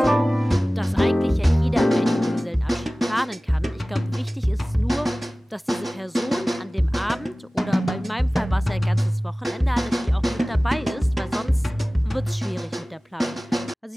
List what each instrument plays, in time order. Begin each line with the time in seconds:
Already playing: grand piano B3 C4 D4 E4
0.03 upright bass A2, brush sweep, kick, snare
0.07 grand piano D5 A5 B5 D6
0.50 upright bass F#2, kick, snare, hi-hat pedal
0.82 snare
0.97 upright bass F2, grand piano A3 C4 D#4 G4, brush sweep, kick, snare
1.29 kick
1.44 upright bass D#2, snare, hi-hat pedal
1.76 grand piano A#2 A3 C4 D4 G4, muted upright bass stroke, snare
1.91 snare
2.06 snare
2.22 snare
2.37 hi-hat pedal
2.54 kick
2.69 snare
2.86 high tom
3.01 snare
3.17 snare
3.31 hi-hat pedal
3.48 kick
3.64 high tom
3.80 floor tom
3.95 floor tom
4.12 snare
4.27 hi-hat pedal
4.43 kick
4.59 floor tom
4.75 kick
4.89 snare
5.05 snare
5.21 snare, hi-hat pedal
5.68 snare
5.84 snare
6.15 snare, hi-hat pedal
6.31 snare
6.47 snare
6.78 kick
6.94 snare
7.09 hi-hat pedal, high tom
7.25 high tom
7.57 mid tom
7.73 mid tom
7.88 mid tom
8.04 hi-hat pedal
8.19 kick
8.36 mid tom
8.51 kick
8.66 floor tom
8.82 floor tom
8.97 snare, hi-hat pedal
9.45 snare
9.60 kick
9.76 snare
9.91 snare, hi-hat pedal
10.07 kick
10.23 snare
10.39 high tom
10.55 kick
10.71 high tom
10.86 hi-hat pedal, high tom
11.02 kick
11.17 high tom
11.32 snare
11.48 kick
11.64 floor tom
11.79 floor tom, hi-hat pedal
11.95 kick
12.10 floor tom
12.26 snare
12.41 snare
12.57 snare
12.72 snare, hi-hat pedal
13.20 snare
13.36 snare
13.52 snare
13.68 snare, hi-hat pedal